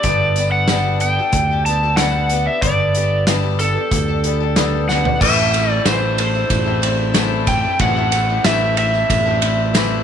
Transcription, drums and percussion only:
0.03 kick, closed hi-hat
0.36 closed hi-hat, tambourine
0.68 snare, closed hi-hat, tambourine
1.00 closed hi-hat, tambourine
1.33 kick, closed hi-hat, tambourine
1.66 closed hi-hat
1.97 snare, closed hi-hat, tambourine
2.29 closed hi-hat, tambourine
2.62 kick, closed hi-hat, tambourine
2.95 closed hi-hat, tambourine
3.27 snare, closed hi-hat, tambourine
3.59 closed hi-hat, tambourine
3.91 kick, closed hi-hat, tambourine
4.24 closed hi-hat, tambourine
4.56 snare, closed hi-hat, tambourine
4.89 snare, tambourine
5.05 floor tom
5.21 kick, crash
5.53 ride, tambourine
5.86 snare, ride, tambourine
6.18 ride, tambourine
6.35 tambourine
6.50 kick, ride, tambourine
6.83 ride
7.15 snare, ride, tambourine
7.47 kick, ride, tambourine
7.79 kick, ride
8.12 ride, tambourine
8.44 snare, ride, tambourine
8.77 ride, tambourine
8.94 tambourine
9.10 kick, ride, tambourine
9.42 ride
9.75 snare, ride, tambourine

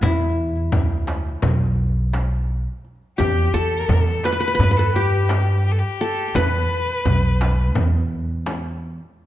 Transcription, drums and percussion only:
0.02 darbuka dum, frame drum
0.20 darbuka ka
0.72 frame drum, darbuka dum
1.07 darbuka tek, frame drum
1.42 frame drum, darbuka dum
1.78 darbuka ka
2.13 darbuka tek, frame drum
2.49 darbuka ka
2.85 darbuka ka
3.19 frame drum, darbuka dum
3.89 frame drum, darbuka dum
4.24 darbuka tek, frame drum
4.59 darbuka dum, frame drum
4.95 darbuka ka
5.29 darbuka tek, frame drum
5.65 darbuka ka
6.00 darbuka ka
6.35 frame drum, darbuka dum
6.70 darbuka ka
7.05 frame drum, darbuka dum
7.41 darbuka tek, frame drum
7.75 frame drum, darbuka dum
8.11 darbuka ka
8.46 darbuka tek, frame drum
8.82 darbuka ka

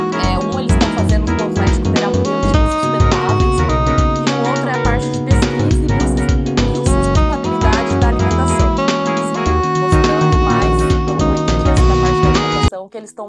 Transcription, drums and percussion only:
0.12 closed hi-hat
0.23 closed hi-hat
0.41 closed hi-hat
0.52 closed hi-hat
0.69 kick, closed hi-hat
0.81 snare, clap, closed hi-hat
0.98 closed hi-hat
1.09 kick, closed hi-hat
1.27 closed hi-hat
1.39 closed hi-hat
1.56 closed hi-hat
1.67 kick, snare, closed hi-hat
1.85 closed hi-hat
1.96 snare, clap, closed hi-hat
2.14 closed hi-hat
2.25 closed hi-hat
2.43 closed hi-hat
2.54 kick, closed hi-hat
2.72 closed hi-hat
2.83 closed hi-hat
3.00 kick, closed hi-hat
3.11 snare, clap, closed hi-hat
3.29 closed hi-hat
3.40 kick, closed hi-hat
3.58 closed hi-hat
3.69 closed hi-hat
3.87 closed hi-hat
3.98 kick, closed hi-hat
4.16 closed hi-hat
4.27 snare, clap, closed hi-hat
4.45 closed hi-hat
4.56 closed hi-hat
4.74 closed hi-hat
4.85 closed hi-hat
5.02 closed hi-hat
5.14 closed hi-hat
5.31 kick, closed hi-hat
5.42 snare, clap, closed hi-hat
5.59 closed hi-hat
5.71 kick, closed hi-hat
5.88 closed hi-hat
6.00 closed hi-hat
6.17 closed hi-hat
6.29 kick, closed hi-hat
6.46 closed hi-hat
6.57 snare, clap, closed hi-hat
6.75 closed hi-hat
6.86 kick, closed hi-hat
7.04 closed hi-hat
7.15 kick, closed hi-hat
7.33 closed hi-hat
7.44 closed hi-hat
7.61 kick, closed hi-hat
7.73 snare, clap, closed hi-hat
7.90 closed hi-hat
8.02 kick, closed hi-hat
8.19 closed hi-hat
8.31 closed hi-hat
8.48 closed hi-hat
8.59 kick, closed hi-hat
8.77 closed hi-hat
8.88 snare, clap, closed hi-hat
9.06 closed hi-hat
9.17 closed hi-hat
9.34 closed hi-hat
9.46 closed hi-hat
9.63 closed hi-hat
9.75 closed hi-hat
9.92 kick, closed hi-hat
10.04 snare, clap, closed hi-hat
10.21 closed hi-hat
10.32 kick, closed hi-hat
10.50 closed hi-hat
10.62 closed hi-hat
10.79 closed hi-hat
10.90 kick, snare, closed hi-hat
11.08 closed hi-hat
11.19 kick, closed hi-hat
11.37 closed hi-hat
11.48 snare, closed hi-hat
11.65 kick, closed hi-hat
11.77 kick, closed hi-hat, crash
11.94 closed hi-hat
12.06 clap, closed hi-hat
12.23 kick, closed hi-hat
12.35 snare, clap, closed hi-hat
12.52 closed hi-hat
12.63 kick, closed hi-hat

